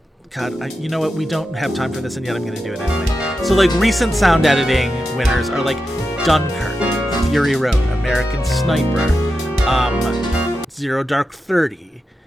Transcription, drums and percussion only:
0.39 open hi-hat soft
0.70 closed hi-hat soft
0.89 open hi-hat soft
1.01 open hi-hat soft
1.33 closed hi-hat soft
1.63 open hi-hat soft
1.94 closed hi-hat soft
2.25 open hi-hat soft
2.56 closed hi-hat soft
2.76 open hi-hat soft
2.87 open hi-hat soft
3.07 kick medium
3.07 ride medium
3.37 open hi-hat soft
3.49 open hi-hat soft
3.69 snare medium
3.81 closed hi-hat soft
4.00 open hi-hat soft
4.12 open hi-hat soft
4.43 closed hi-hat soft
4.63 open hi-hat soft
4.74 open hi-hat soft
5.06 closed hi-hat soft
5.24 kick medium
5.24 ride medium
5.67 closed hi-hat soft
5.87 open hi-hat soft
5.98 open hi-hat soft
6.29 closed hi-hat soft
6.49 open hi-hat soft
6.61 open hi-hat soft
6.91 closed hi-hat soft
7.11 snare soft
7.11 open hi-hat soft
7.22 open hi-hat soft
7.33 snare soft
7.43 snare soft
7.53 closed hi-hat soft
7.72 kick medium
7.72 ride medium
8.15 closed hi-hat soft
8.46 open hi-hat soft
8.76 closed hi-hat soft
8.96 open hi-hat soft
9.08 open hi-hat soft
9.39 closed hi-hat soft
9.58 kick medium
9.58 ride medium
10.01 closed hi-hat soft
10.11 snare soft
10.22 snare soft
10.32 open hi-hat soft

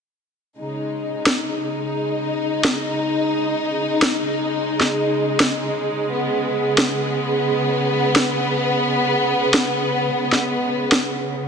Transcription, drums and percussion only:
1.26 snare loud
2.64 snare loud
4.02 snare loud
4.81 snare soft
5.40 snare loud
6.78 snare loud
8.16 snare loud
9.54 snare loud
10.32 snare soft
10.92 snare loud

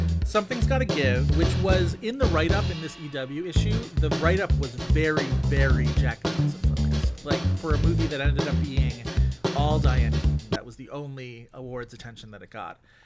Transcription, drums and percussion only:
0.08 closed hi-hat medium
0.22 kick medium
0.35 closed hi-hat loud
0.50 snare soft
0.62 kick medium
0.62 closed hi-hat medium
0.89 snare medium
0.89 closed hi-hat medium
1.15 open hi-hat medium
1.29 kick medium
1.29 snare soft
1.42 kick loud
1.42 snare loud
1.42 crash medium
1.69 kick loud
1.69 snare medium
2.22 kick loud
2.22 snare loud
2.49 kick loud
2.49 snare loud
2.49 crash medium
3.56 kick loud
3.56 closed hi-hat medium
3.70 snare soft
3.70 closed hi-hat soft
3.83 closed hi-hat medium
3.97 kick medium
3.97 closed hi-hat soft
4.12 snare loud
4.24 closed hi-hat soft
4.37 closed hi-hat medium
4.50 kick loud
4.50 closed hi-hat medium
4.63 closed hi-hat loud
4.78 snare soft
4.78 closed hi-hat soft
4.90 kick loud
4.90 closed hi-hat medium
5.04 closed hi-hat medium
5.17 snare loud
5.31 closed hi-hat soft
5.43 open hi-hat medium
5.57 kick medium
5.57 snare soft
5.57 closed hi-hat soft
5.70 kick loud
5.70 closed hi-hat medium
5.84 snare soft
5.84 closed hi-hat soft
5.96 kick loud
5.96 closed hi-hat medium
6.11 closed hi-hat soft
6.25 snare loud
6.38 closed hi-hat soft
6.51 open hi-hat soft
6.64 kick medium
6.64 closed hi-hat medium
6.76 closed hi-hat loud
6.91 snare soft
6.91 closed hi-hat soft
7.03 kick loud
7.03 closed hi-hat medium
7.17 closed hi-hat medium
7.31 snare loud
7.44 closed hi-hat soft
7.57 open hi-hat medium
7.71 kick medium
7.71 snare soft
7.71 closed hi-hat soft
7.84 kick loud
7.84 closed hi-hat medium
7.98 snare soft
7.98 closed hi-hat soft
8.11 closed hi-hat medium
8.25 kick medium
8.25 closed hi-hat soft
8.39 snare loud
8.51 closed hi-hat soft
8.64 closed hi-hat medium
8.77 kick medium
8.77 closed hi-hat medium
8.90 closed hi-hat loud
9.05 snare soft
9.05 closed hi-hat soft
9.17 kick loud
9.17 closed hi-hat medium
9.31 closed hi-hat medium
9.45 snare loud
9.58 closed hi-hat soft
9.70 open hi-hat medium
9.84 kick loud
9.84 snare soft
9.84 closed hi-hat soft
9.97 kick loud
9.97 closed hi-hat medium
10.11 snare soft
10.11 closed hi-hat soft
10.24 kick medium
10.24 closed hi-hat medium
10.39 closed hi-hat soft
10.52 snare loud

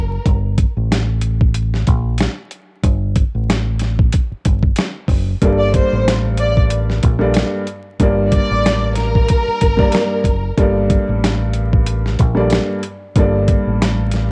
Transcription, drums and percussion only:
0.26 kick loud
0.26 closed hi-hat medium
0.58 kick medium
0.58 closed hi-hat medium
0.92 snare loud
0.92 closed hi-hat loud
1.21 closed hi-hat medium
1.41 kick medium
1.54 closed hi-hat medium
1.74 snare soft
1.87 kick medium
1.87 closed hi-hat medium
2.18 snare loud
2.18 closed hi-hat medium
2.51 closed hi-hat medium
2.84 kick loud
2.84 closed hi-hat medium
3.16 kick loud
3.16 closed hi-hat medium
3.50 snare loud
3.50 closed hi-hat loud
3.79 snare soft
3.79 closed hi-hat medium
3.99 kick medium
4.12 kick medium
4.12 closed hi-hat medium
4.45 kick loud
4.45 closed hi-hat medium
4.63 kick medium
4.76 snare loud
4.76 closed hi-hat medium
5.08 kick medium
5.08 open hi-hat soft
5.42 kick loud
5.42 closed hi-hat medium
5.74 kick loud
5.74 closed hi-hat medium
6.08 snare loud
6.08 closed hi-hat loud
6.37 closed hi-hat medium
6.57 kick medium
6.70 closed hi-hat loud
6.90 snare soft
7.03 kick loud
7.03 closed hi-hat medium
7.34 snare loud
7.34 closed hi-hat medium
7.67 closed hi-hat medium
8.00 kick loud
8.00 closed hi-hat medium
8.32 kick medium
8.32 closed hi-hat medium
8.66 snare loud
8.66 closed hi-hat loud
8.95 snare soft
8.95 closed hi-hat medium
9.15 kick medium
9.28 kick medium
9.28 closed hi-hat medium
9.61 kick loud
9.61 closed hi-hat medium
9.79 kick medium
9.92 snare loud
9.92 closed hi-hat medium
10.24 kick medium
10.24 closed hi-hat medium
10.58 kick loud
10.58 closed hi-hat medium
10.90 kick medium
10.90 closed hi-hat medium
11.24 snare loud
11.24 closed hi-hat loud
11.53 closed hi-hat medium
11.73 kick medium
11.86 closed hi-hat loud
12.06 snare soft
12.19 kick medium
12.19 closed hi-hat medium
12.50 snare loud
12.50 closed hi-hat medium
12.83 closed hi-hat medium
13.16 kick loud
13.16 closed hi-hat medium
13.48 kick medium
13.48 closed hi-hat medium
13.82 snare loud
13.82 closed hi-hat loud
14.12 snare soft
14.12 closed hi-hat medium

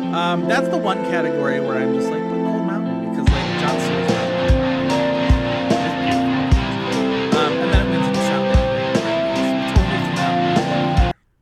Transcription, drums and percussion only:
3.27 kick loud
3.27 crash medium
3.68 closed hi-hat medium
4.08 snare loud
4.08 closed hi-hat medium
4.08 tambourine medium
4.48 kick medium
4.48 closed hi-hat soft
4.90 closed hi-hat medium
5.30 kick loud
5.30 closed hi-hat medium
5.70 snare loud
5.70 closed hi-hat medium
5.70 tambourine medium
6.11 closed hi-hat soft
6.52 kick loud
6.52 closed hi-hat medium
6.92 closed hi-hat medium
7.32 snare loud
7.32 closed hi-hat medium
7.32 tambourine medium
7.73 kick medium
7.73 closed hi-hat soft
8.14 closed hi-hat medium
8.54 kick loud
8.54 closed hi-hat medium
8.95 snare loud
8.95 closed hi-hat medium
8.95 tambourine medium
9.36 closed hi-hat soft
9.76 kick loud
9.76 closed hi-hat medium
10.16 closed hi-hat medium
10.56 snare loud
10.56 closed hi-hat medium
10.56 tambourine medium
10.97 kick medium
10.97 closed hi-hat soft

